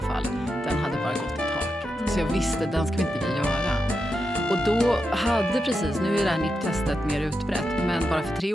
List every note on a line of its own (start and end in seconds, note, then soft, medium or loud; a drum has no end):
0.00 0.23 G1 medium
0.00 0.39 B3 medium
0.00 0.23 A4 medium
0.00 0.39 B4 medium
0.00 0.22 C5 medium
0.00 0.40 B5 medium
0.00 high bongo soft
0.00 high conga soft
0.23 0.46 D3 medium
0.23 0.46 G3 medium
0.23 0.47 B3 medium
0.23 0.48 G4 medium
0.23 0.46 G4 medium
0.23 0.48 B4 medium
0.23 high bongo medium
0.23 low bongo medium
0.23 high conga medium
0.23 maracas medium
0.36 0.57 C2 medium
0.46 0.70 G3 soft
0.46 0.69 B3 soft
0.46 0.66 F4 medium
0.46 0.69 G4 soft
0.46 0.94 A4 loud
0.46 0.93 D5 medium
0.46 0.66 F5 medium
0.46 0.66 F6 medium
0.46 high conga medium
0.46 maracas soft
0.70 0.81 D2 medium
0.70 0.92 D3 medium
0.70 1.07 F3 medium
0.70 0.92 A3 medium
0.70 0.92 D4 medium
0.70 1.07 F4 medium
0.70 0.91 F4 medium
0.70 1.07 F5 medium
0.70 high bongo medium
0.70 high conga soft
0.70 maracas medium
0.91 1.25 A1 medium
0.91 1.15 A3 soft
0.91 1.15 D4 soft
0.91 1.14 F4 soft
0.91 1.38 C5 loud
0.91 1.37 F5 medium
0.91 high bongo soft
0.91 high conga soft
1.15 1.37 D3 medium
1.15 1.34 A3 medium
1.15 1.37 A3 medium
1.15 1.38 D4 medium
1.15 1.36 F4 medium
1.15 1.34 A4 medium
1.15 1.35 A5 medium
1.15 high bongo medium
1.15 high conga medium
1.15 maracas medium
1.27 1.59 D2 medium
1.37 1.61 A3 soft
1.37 1.60 D4 soft
1.37 1.76 E4 medium
1.37 1.60 F4 soft
1.37 1.86 D5 loud
1.37 1.76 E5 medium
1.37 1.85 G#5 medium
1.37 1.76 E6 medium
1.37 high conga soft
1.37 maracas soft
1.61 1.83 E2 medium
1.61 muted nylon-string guitar stroke medium
1.61 high bongo medium
1.61 high conga soft
1.61 maracas medium
1.83 2.05 D1 medium
1.83 2.03 B3 medium
1.83 2.32 B4 medium
1.83 2.03 B4 medium
1.83 2.31 D5 medium
1.83 2.03 B5 medium
1.83 high bongo soft
1.83 high conga soft
2.06 2.27 E1 medium
2.06 2.28 B2 medium
2.06 2.29 D3 medium
2.06 2.26 G#3 medium
2.06 2.29 G#3 medium
2.06 2.29 B3 medium
2.06 2.28 E4 medium
2.06 2.26 G#4 medium
2.06 2.26 G#5 medium
2.06 high bongo medium
2.06 low bongo medium
2.06 high conga soft
2.06 maracas medium
2.29 2.50 G#1 medium
2.29 2.67 E3 medium
2.29 2.52 G#3 soft
2.29 2.51 E4 soft
2.29 2.68 E4 medium
2.29 2.72 E5 medium
2.29 2.68 E5 medium
2.29 2.71 G5 medium
2.29 high bongo medium
2.29 high conga medium
2.29 maracas soft
2.52 2.63 A1 medium
2.52 2.74 E3 medium
2.52 2.74 G3 medium
2.52 2.74 C4 medium
2.52 2.73 E4 medium
2.52 high bongo medium
2.52 high conga soft
2.52 maracas medium
2.74 3.08 E2 loud
2.74 3.13 G3 medium
2.74 2.97 G3 soft
2.74 2.97 C4 soft
2.74 2.97 E4 soft
2.74 3.13 G4 medium
2.74 3.14 G5 medium
2.74 high bongo soft
2.74 high conga soft
2.97 3.20 E3 medium
2.97 3.20 G3 medium
2.97 3.20 C4 medium
2.97 3.19 E4 medium
2.97 3.24 D5 medium
2.97 3.23 G5 medium
2.97 high bongo medium
2.97 high conga medium
2.97 maracas medium
3.10 3.42 A1 medium
3.20 3.43 G3 soft
3.20 3.43 C4 medium
3.20 3.58 D4 medium
3.20 3.43 E4 medium
3.20 3.44 C5 medium
3.20 3.59 D5 medium
3.20 3.44 E5 medium
3.20 3.59 D6 medium
3.20 high bongo soft
3.20 high conga soft
3.20 low conga medium
3.20 maracas soft
3.44 3.65 G1 medium
3.44 3.92 D5 loud
3.44 3.90 G5 medium
3.44 muted nylon-string guitar stroke medium
3.44 high bongo medium
3.44 high conga soft
3.44 low conga medium
3.44 maracas medium
3.67 3.88 G1 medium
3.67 4.04 B3 medium
3.67 4.04 B4 medium
3.67 4.05 B5 medium
3.67 high bongo soft
3.67 high conga soft
3.88 4.11 D3 medium
3.88 4.11 G3 medium
3.88 4.12 B3 medium
3.88 4.10 G4 medium
3.88 4.15 E5 medium
3.88 4.15 G5 medium
3.88 high bongo medium
3.88 low bongo medium
3.88 high conga medium
3.88 maracas medium
4.01 4.23 G1 medium
4.12 4.35 G3 soft
4.12 4.34 B3 soft
4.12 4.31 F4 medium
4.12 4.34 G4 medium
4.12 4.31 F5 medium
4.12 4.83 F5 loud
4.12 4.82 A5 medium
4.12 4.31 F6 medium
4.12 high conga medium
4.12 maracas soft
4.35 4.46 D2 medium
4.35 4.57 D3 medium
4.35 4.72 F3 medium
4.35 4.57 A3 medium
4.35 4.57 D4 medium
4.35 4.73 F4 medium
4.35 4.56 F4 medium
4.35 4.73 F5 medium
4.35 high bongo medium
4.35 high conga soft
4.35 maracas medium
4.57 4.90 A1 loud
4.57 4.79 A3 soft
4.57 4.80 D4 soft
4.57 4.79 F4 soft
4.57 high bongo soft
4.57 high conga soft
4.80 5.02 D3 medium
4.80 4.99 A3 medium
4.80 5.03 A3 medium
4.80 5.03 D4 medium
4.80 5.02 F4 medium
4.80 5.00 A4 medium
4.80 5.05 D5 loud
4.80 5.05 F5 medium
4.80 5.00 A5 medium
4.80 high bongo medium
4.80 high conga loud
4.80 maracas medium
4.92 5.25 D2 medium
5.03 5.26 A3 soft
5.03 5.26 D4 soft
5.03 5.41 E4 medium
5.03 5.25 F4 soft
5.03 5.26 C5 medium
5.03 5.25 E5 medium
5.03 5.41 E5 medium
5.03 5.42 E6 medium
5.03 high conga soft
5.03 maracas soft
5.26 5.48 E2 medium
5.26 5.69 D5 loud
5.26 5.69 G#5 medium
5.26 muted nylon-string guitar stroke medium
5.26 high bongo medium
5.26 high conga soft
5.26 maracas medium
5.49 5.71 E2 medium
5.49 5.68 B3 medium
5.49 5.68 B4 medium
5.49 5.68 B5 medium
5.49 high bongo soft
5.49 high conga soft
5.71 5.94 B2 medium
5.71 5.94 D3 medium
5.71 5.91 G#3 medium
5.71 5.94 G#3 medium
5.71 5.94 B3 medium
5.71 5.93 E4 medium
5.71 5.91 G#4 medium
5.71 5.97 E5 medium
5.71 5.96 G#5 medium
5.71 5.91 G#5 medium
5.71 high bongo medium
5.71 low bongo medium
5.71 high conga soft
5.71 maracas medium
5.84 6.05 E2 medium
5.94 6.32 E3 medium
5.94 6.17 G#3 soft
5.94 6.17 B3 soft
5.94 6.17 E4 soft
5.94 6.32 E4 medium
5.94 6.64 C5 loud
5.94 6.63 E5 medium
5.94 6.33 E5 medium
5.94 high bongo soft
5.94 high conga medium
5.94 maracas soft
6.17 6.29 A1 medium
6.17 6.39 E3 medium
6.17 6.40 G3 medium
6.17 6.40 C4 medium
6.17 6.39 E4 medium
6.17 high bongo medium
6.17 high conga soft
6.17 maracas medium
6.40 6.73 E2 medium
6.40 6.78 G3 medium
6.40 6.62 G3 soft
6.40 6.63 C4 soft
6.40 6.62 E4 medium
6.40 6.78 G4 medium
6.40 6.78 G5 medium
6.40 high bongo soft
6.40 high conga soft
6.63 6.85 E3 medium
6.63 6.86 G3 medium
6.63 6.86 C4 medium
6.63 6.85 E4 medium
6.63 6.89 A4 medium
6.63 6.87 C5 medium
6.63 high bongo medium
6.63 high conga medium
6.63 maracas medium
6.75 7.07 A1 medium
6.86 7.09 G3 soft
6.86 7.09 C4 soft
6.86 7.24 D4 medium
6.86 7.08 E4 soft
6.86 7.29 G4 medium
6.86 7.28 B4 medium
6.86 7.24 D5 medium
6.86 7.24 D6 medium
6.86 high conga soft
6.86 low conga medium
6.86 maracas soft
7.09 7.31 G1 medium
7.09 muted nylon-string guitar stroke medium
7.09 high bongo medium
7.09 high conga soft
7.09 maracas medium
7.32 7.54 G1 medium
7.32 7.69 B3 medium
7.32 7.70 B4 medium
7.32 7.70 B5 medium
7.32 high bongo soft
7.32 high conga soft
7.32 maracas medium
7.55 7.77 D3 medium
7.55 7.77 G3 medium
7.55 7.77 B3 medium
7.55 7.76 G4 medium
7.55 7.98 A4 loud
7.55 7.97 D5 medium
7.55 high bongo medium
7.55 low bongo medium
7.55 high conga medium
7.55 maracas medium
7.67 7.88 G1 medium
7.77 8.01 G3 soft
7.77 8.00 B3 soft
7.77 7.97 F4 medium
7.77 8.00 G4 soft
7.77 7.97 F5 medium
7.77 7.97 F6 medium
7.77 high conga medium
7.77 maracas soft
8.00 8.12 D2 medium
8.00 8.23 D3 medium
8.00 8.38 F3 medium
8.00 8.23 A3 medium
8.00 8.23 D4 medium
8.00 8.39 F4 medium
8.00 8.22 F4 medium
8.00 8.27 A4 loud
8.00 8.24 D5 medium
8.00 8.39 F5 medium
8.00 high bongo medium
8.00 high conga soft
8.00 maracas medium
8.23 8.40 A1 loud
8.23 8.40 A3 soft
8.23 8.40 D4 soft
8.23 8.40 F4 soft
8.23 8.40 G4 loud
8.23 8.40 D5 medium
8.23 high bongo soft
8.23 high conga soft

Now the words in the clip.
fall, den hade bara gått i taket. Mm. Så jag visste, den ska inte vi göra. Och då hade precis, nu är det här NIP-testet mer utbrett, men bara för tre